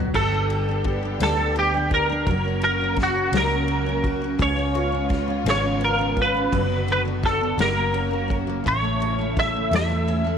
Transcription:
0.00 0.14 B2 medium
0.00 0.13 D3 medium
0.00 0.13 F#3 medium
0.00 0.21 F#3 medium
0.00 0.12 B3 medium
0.00 0.32 B3 medium
0.00 0.11 F#4 medium
0.00 0.12 F#4 medium
0.14 1.16 G1 loud
0.14 2.26 D3 medium
0.14 1.19 G3 medium
0.14 2.26 G3 medium
0.14 2.26 B3 medium
0.14 2.26 G4 medium
0.14 1.22 A4 medium
0.14 kick loud
0.14 crash medium
0.32 0.67 D4 medium
0.50 0.84 G4 soft
0.50 ride soft
0.69 1.01 D4 medium
0.84 1.55 G4 medium
0.84 kick medium
0.84 ride soft
1.03 1.37 D4 medium
1.20 2.28 D2 medium
1.20 2.27 G3 medium
1.20 1.55 A4 medium
1.20 snare loud
1.20 ride medium
1.38 1.73 D4 medium
1.56 1.90 G4 medium
1.56 ride soft
1.74 2.08 D4 medium
1.91 2.34 G4 medium
1.91 2.63 A#4 medium
1.91 kick medium
1.91 ride soft
2.09 2.34 D4 medium
2.27 3.29 F#1 loud
2.27 4.38 C#3 medium
2.27 3.31 F#3 medium
2.27 4.38 F#3 medium
2.27 4.38 A#3 medium
2.27 4.38 F#4 medium
2.27 kick loud
2.27 ride medium
2.45 2.81 C#4 medium
2.62 2.97 F#4 medium
2.62 2.96 A#4 medium
2.62 ride soft
2.81 3.15 C#4 medium
2.96 3.67 F#4 medium
2.96 kick medium
2.96 snare soft
2.96 ride soft
3.03 3.37 F#4 medium
3.15 3.50 C#4 medium
3.32 4.35 C#2 loud
3.32 4.46 F#3 medium
3.32 snare loud
3.32 ride medium
3.37 4.38 A#4 medium
3.51 3.86 C#4 medium
3.68 4.03 F#4 medium
3.68 ride soft
3.86 4.21 C#4 medium
4.04 4.47 F#4 medium
4.04 kick medium
4.04 ride soft
4.22 4.56 C#4 medium
4.39 5.42 C#2 loud
4.39 5.45 C#3 medium
4.39 6.50 C#3 medium
4.39 6.50 G#3 medium
4.39 7.56 B3 medium
4.39 6.50 F4 loud
4.39 5.43 C#5 medium
4.39 kick loud
4.39 ride medium
4.56 4.91 C#4 medium
4.75 5.08 F4 medium
4.75 ride soft
4.92 5.26 C#4 medium
5.09 5.80 F4 medium
5.09 kick medium
5.09 snare soft
5.09 ride soft
5.28 5.62 C#4 medium
5.44 6.48 G#1 loud
5.44 6.59 C#3 medium
5.44 snare loud
5.44 ride medium
5.50 5.84 C#5 medium
5.63 5.97 C#4 medium
5.81 6.15 F4 medium
5.81 6.19 A#4 medium
5.81 ride soft
5.99 6.33 C#4 medium
6.16 6.59 F4 medium
6.16 kick medium
6.16 ride soft
6.22 6.91 B4 medium
6.34 6.59 C#4 medium
6.52 7.55 F#1 loud
6.52 7.58 D3 medium
6.52 7.57 F#3 medium
6.52 7.58 F#3 medium
6.52 7.58 F#4 medium
6.52 kick medium
6.52 ride medium
6.69 7.04 B3 medium
6.88 7.22 D4 medium
6.88 ride soft
6.92 7.01 B4 medium
7.05 7.40 B3 medium
7.23 7.66 D4 medium
7.23 7.58 A4 medium
7.23 kick medium
7.23 snare soft
7.23 ride soft
7.41 7.66 B3 medium
7.57 8.61 F#1 loud
7.57 10.38 C#3 medium
7.57 8.72 F#3 medium
7.57 8.65 F#3 medium
7.57 8.65 A#3 medium
7.57 8.65 F#4 medium
7.57 8.36 A#4 medium
7.57 snare loud
7.57 ride medium
7.75 8.10 A#3 medium
7.93 8.28 C#4 medium
7.93 ride soft
8.11 8.46 A#3 medium
8.28 9.00 C#4 medium
8.28 kick medium
8.28 ride soft
8.47 8.72 A#3 medium
8.64 9.68 A1 medium
8.64 9.70 A2 medium
8.64 10.38 A3 medium
8.64 kick loud
8.64 ride medium
8.68 10.38 E3 medium
8.68 10.38 E4 medium
8.68 9.39 C#5 loud
8.82 9.18 A3 medium
9.00 9.35 C#4 medium
9.00 ride soft
9.19 9.53 A3 medium
9.36 10.06 C#4 medium
9.36 9.74 E5 loud
9.36 kick medium
9.36 snare soft
9.36 ride soft
9.54 9.88 A3 medium
9.71 10.38 E2 loud
9.71 10.38 A2 medium
9.71 snare loud
9.71 ride medium
9.75 10.38 E5 medium
9.89 10.23 A3 medium
10.07 10.38 C#4 medium
10.07 ride soft
10.24 10.38 A3 medium

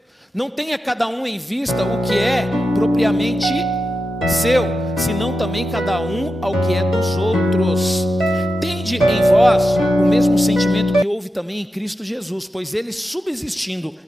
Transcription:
1.68 4.25 B1 soft
2.09 5.74 B4 medium
2.52 4.96 B3 soft
2.52 4.25 D4 soft
2.52 4.25 F#4 soft
3.43 4.25 F#5 medium
4.21 6.55 E2 soft
4.21 8.11 E5 medium
4.96 6.55 B3 soft
4.96 7.32 E4 soft
4.96 6.55 G4 soft
5.75 6.55 B4 soft
6.53 9.03 F#2 soft
6.93 9.03 A#4 medium
7.33 9.76 F#3 soft
7.33 9.03 E4 soft
7.33 9.78 F#4 soft
8.20 9.03 E5 medium
9.00 11.02 B1 soft
9.00 10.93 D5 medium
9.76 11.02 F#3 soft
9.76 11.02 D4 soft
9.82 11.02 F#4 soft
10.56 11.02 B4 medium
10.94 11.02 D5 medium

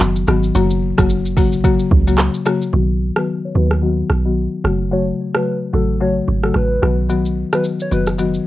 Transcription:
0.00 0.25 F#1 loud
0.00 clap medium
0.00 shaker medium
0.16 shaker medium
0.27 0.52 G#1 medium
0.27 0.49 D#3 medium
0.27 0.49 F#3 medium
0.27 0.49 B3 medium
0.27 0.50 F#4 medium
0.27 cross-stick loud
0.27 shaker soft
0.43 shaker soft
0.55 0.93 F#1 loud
0.55 0.94 C#3 loud
0.55 0.95 F#3 medium
0.55 0.95 A#3 medium
0.55 0.95 F#4 loud
0.55 shaker medium
0.70 shaker medium
0.98 1.54 F#1 medium
0.98 1.17 C#3 medium
0.98 1.18 F#3 medium
0.98 1.18 A#3 medium
0.98 1.18 F#4 medium
0.98 kick medium
0.98 cross-stick loud
0.98 shaker medium
1.10 shaker medium
1.25 shaker medium
1.37 1.58 C#3 medium
1.37 1.59 F#3 medium
1.37 1.59 A#3 medium
1.37 1.59 F#4 medium
1.37 kick loud
1.37 open hi-hat medium
1.37 shaker medium
1.52 1.77 A#1 medium
1.52 shaker medium
1.64 1.86 C#3 medium
1.64 1.86 F#3 medium
1.64 1.86 A#3 medium
1.64 1.86 F#4 loud
1.64 kick medium
1.64 shaker medium
1.79 shaker soft
1.91 2.29 C#2 loud
1.91 kick medium
2.07 2.27 C#3 medium
2.07 2.27 F#3 medium
2.07 2.27 A#3 medium
2.07 2.27 F#4 medium
2.07 shaker medium
2.18 cross-stick medium
2.18 clap medium
2.18 shaker medium
2.34 shaker medium
2.46 2.67 C#3 medium
2.46 2.68 F#3 medium
2.46 2.68 A#3 medium
2.46 2.68 F#4 medium
2.46 cross-stick loud
2.46 shaker soft
2.62 shaker soft
2.73 3.11 B1 loud
2.73 3.13 D#3 medium
2.73 3.13 F#3 medium
2.73 3.13 B3 medium
2.73 3.13 F#4 loud
3.16 3.36 D#3 medium
3.16 3.36 F#3 medium
3.16 3.36 B3 medium
3.16 3.36 F#4 medium
3.16 3.27 B4 medium
3.16 cross-stick loud
3.45 3.54 C#5 medium
3.55 4.03 D#2 medium
3.55 3.77 D#3 medium
3.55 3.77 F#3 medium
3.55 3.77 B3 medium
3.55 3.77 F#4 medium
3.55 3.70 B4 medium
3.71 cross-stick medium
3.82 4.04 D#3 medium
3.82 4.04 F#3 medium
3.82 4.04 B3 medium
3.82 4.04 F#4 loud
4.10 4.48 B1 medium
4.10 cross-stick medium
4.25 4.45 D#3 medium
4.25 4.45 F#3 medium
4.25 4.45 B3 medium
4.25 4.45 F#4 medium
4.64 5.12 F#1 loud
4.64 4.86 C#3 medium
4.64 4.86 F#3 medium
4.64 4.86 A3 medium
4.64 4.86 F#4 medium
4.64 cross-stick medium
4.91 5.31 C#3 medium
4.91 5.31 F#3 medium
4.91 5.31 A3 medium
4.91 5.31 F#4 medium
4.91 5.06 C#5 loud
5.34 5.54 C#3 medium
5.34 5.54 F#3 medium
5.34 5.54 A3 medium
5.34 5.54 F#4 medium
5.34 5.59 B4 medium
5.34 cross-stick loud
5.73 6.21 A1 medium
5.73 5.95 C#3 medium
5.73 5.95 F#3 medium
5.73 5.95 A3 medium
5.73 5.95 F#4 medium
5.73 5.97 A4 medium
6.01 6.22 C#3 medium
6.01 6.22 F#3 medium
6.01 6.22 A3 medium
6.01 6.22 F#4 medium
6.01 6.15 C#5 medium
6.28 6.52 G#1 loud
6.44 6.63 C#3 medium
6.44 6.63 F#3 medium
6.44 6.63 A3 medium
6.44 6.63 F#4 medium
6.44 6.54 A4 medium
6.44 cross-stick medium
6.54 6.79 A1 medium
6.54 6.97 B4 medium
6.54 cross-stick medium
6.82 7.44 B1 loud
6.82 7.04 D#3 medium
6.82 7.04 F#3 medium
6.82 7.04 B3 medium
6.82 7.04 F#4 medium
6.82 cross-stick medium
7.09 7.49 D#3 medium
7.09 7.49 F#3 medium
7.09 7.49 B3 medium
7.09 7.49 F#4 loud
7.09 shaker medium
7.25 shaker medium
7.53 7.72 D#3 medium
7.53 7.72 F#3 medium
7.53 7.72 B3 medium
7.53 7.72 F#4 medium
7.53 7.64 B4 medium
7.53 cross-stick loud
7.53 shaker medium
7.64 shaker medium
7.80 7.91 C#5 medium
7.80 shaker medium
7.91 8.40 F#1 medium
7.91 8.13 D#3 medium
7.91 8.13 F#3 medium
7.91 8.13 B3 medium
7.91 8.13 F#4 medium
7.91 8.06 B4 medium
7.91 shaker medium
8.07 cross-stick medium
8.07 shaker medium
8.19 8.40 D#3 medium
8.19 8.40 F#3 medium
8.19 8.41 B3 medium
8.19 8.41 F#4 medium
8.19 shaker medium
8.34 shaker soft

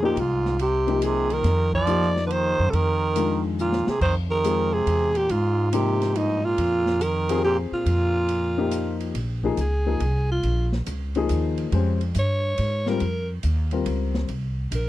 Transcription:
0.00 0.13 F2 medium
0.00 0.20 A#2 medium
0.00 0.15 F3 medium
0.00 0.16 A#3 medium
0.00 0.16 D#4 medium
0.00 0.16 G4 medium
0.05 0.21 G4 medium
0.16 1.41 C2 medium
0.16 0.60 G#2 medium
0.16 0.61 F4 medium
0.16 ride medium
0.45 snare soft
0.59 1.03 C3 medium
0.59 1.06 G4 medium
0.59 ride medium
0.87 1.42 F3 medium
0.87 1.42 A#3 medium
0.87 1.42 D#4 medium
0.87 1.43 G4 medium
0.87 ride soft
1.02 1.33 C3 medium
1.02 1.35 G#4 medium
1.02 hi-hat pedal medium
1.02 ride medium
1.30 1.74 D#3 medium
1.30 1.74 A#4 loud
1.30 ride soft
1.44 2.55 F2 medium
1.44 snare soft
1.44 ride medium
1.73 2.12 F3 loud
1.73 2.23 D5 loud
1.73 kick medium
1.87 2.53 F3 medium
1.87 2.53 A#3 medium
1.87 2.54 D#4 medium
1.87 2.54 G4 medium
1.87 hi-hat pedal medium
1.87 ride medium
2.02 snare soft
2.17 snare soft
2.26 2.34 D3 medium
2.26 2.33 B4 medium
2.30 2.70 D#3 medium
2.30 2.72 C5 loud
2.30 ride medium
2.59 2.72 F#2 medium
2.69 2.75 C3 medium
2.69 2.76 A4 medium
2.73 3.83 F2 medium
2.73 3.45 D#3 medium
2.73 3.46 A#4 medium
2.73 ride medium
3.15 3.81 D#3 medium
3.15 3.82 G#3 medium
3.15 3.82 D4 medium
3.15 3.82 F4 medium
3.15 hi-hat pedal medium
3.15 ride medium
3.59 3.89 A#2 medium
3.59 3.91 F4 medium
3.59 hi-hat pedal soft
3.72 snare medium
3.87 4.00 C3 medium
3.87 4.02 G#4 medium
3.87 muted upright bass stroke soft
3.87 snare medium
4.01 4.83 F2 medium
4.01 4.14 D#3 medium
4.01 4.15 C5 medium
4.01 kick medium
4.01 crash medium
4.29 4.75 D#3 medium
4.29 4.75 A#4 medium
4.44 5.10 G#3 medium
4.44 5.10 C4 soft
4.44 5.10 F4 medium
4.44 5.11 G#4 medium
4.44 hi-hat pedal medium
4.44 ride medium
4.73 5.17 C3 medium
4.73 5.19 G#4 loud
4.87 5.27 E2 medium
4.87 ride medium
5.15 5.32 A#2 medium
5.15 5.32 G4 medium
5.15 ride medium
5.29 6.54 G#2 medium
5.29 5.72 G#2 medium
5.29 5.73 F4 medium
5.29 ride medium
5.72 6.17 C3 medium
5.72 6.38 F3 medium
5.72 6.39 A#3 medium
5.72 6.39 D#4 medium
5.72 6.39 G4 medium
5.72 6.19 G4 medium
5.72 hi-hat pedal medium
5.72 ride medium
6.02 snare medium
6.02 ride soft
6.15 6.45 G2 medium
6.15 6.47 D#4 medium
6.15 ride medium
6.44 7.03 A#2 medium
6.44 7.04 F4 loud
6.58 7.68 F2 medium
6.58 ride medium
6.86 snare soft
7.01 7.44 D#3 medium
7.01 7.44 A#4 medium
7.01 hi-hat pedal medium
7.01 ride medium
7.29 7.84 C4 medium
7.29 7.84 F4 medium
7.29 7.84 G4 medium
7.29 7.84 G#4 medium
7.29 ride medium
7.44 7.58 A#2 medium
7.44 7.57 G4 medium
7.72 8.98 A#2 medium
7.72 8.98 F4 medium
7.72 muted upright bass stroke soft
7.86 9.11 F2 medium
7.86 ride medium
8.29 ride medium
8.57 9.12 F3 medium
8.57 9.12 A#3 medium
8.57 9.12 D#4 medium
8.57 9.13 G4 medium
8.71 hi-hat pedal medium
8.71 ride medium
9.00 ride soft
9.14 9.56 A#1 medium
9.14 ride medium
9.43 9.56 F3 medium
9.43 9.57 A#3 medium
9.43 9.57 D#4 medium
9.43 9.57 G#4 medium
9.43 kick soft
9.57 9.99 C#2 medium
9.57 10.27 G#4 medium
9.57 hi-hat pedal medium
9.57 ride medium
9.86 9.99 F3 medium
9.86 9.99 A#3 medium
9.86 10.00 D#4 soft
9.86 10.00 G#4 medium
10.00 10.42 C2 medium
10.00 ride medium
10.31 10.70 F4 medium
10.43 10.85 A#1 medium
10.43 ride medium
10.72 snare soft
10.86 11.28 C#2 medium
10.86 hi-hat pedal medium
10.86 ride medium
11.15 11.70 F3 medium
11.15 11.70 A#3 medium
11.15 11.70 D#4 medium
11.15 11.70 G#4 medium
11.15 ride soft
11.29 11.71 D#2 medium
11.29 hi-hat pedal medium
11.29 ride medium
11.58 ride soft
11.72 12.14 F2 medium
11.72 11.98 G#3 medium
11.72 11.98 C#4 medium
11.72 11.98 G4 medium
11.72 11.99 C5 medium
11.72 ride medium
12.01 ride soft
12.15 12.57 G2 medium
12.15 hi-hat pedal medium
12.15 ride medium
12.19 12.91 C#5 medium
12.58 13.00 G#2 medium
12.58 ride medium
12.86 12.99 G3 medium
12.86 12.99 C4 medium
12.86 13.00 F4 medium
12.86 13.00 A#4 medium
12.86 13.31 A#4 medium
12.86 snare medium
13.00 13.42 F2 medium
13.00 ride medium
13.43 13.85 D#2 medium
13.43 hi-hat pedal medium
13.43 ride medium
13.71 14.26 G3 medium
13.71 14.26 C4 medium
13.71 14.27 F4 medium
13.71 14.27 A#4 medium
13.71 ride soft
13.86 14.28 C#2 medium
13.86 ride medium
14.14 snare medium
14.28 14.71 C2 medium
14.28 ride medium
14.71 14.88 A#1 medium
14.71 hi-hat pedal medium
14.71 ride medium
14.76 14.88 A#4 medium

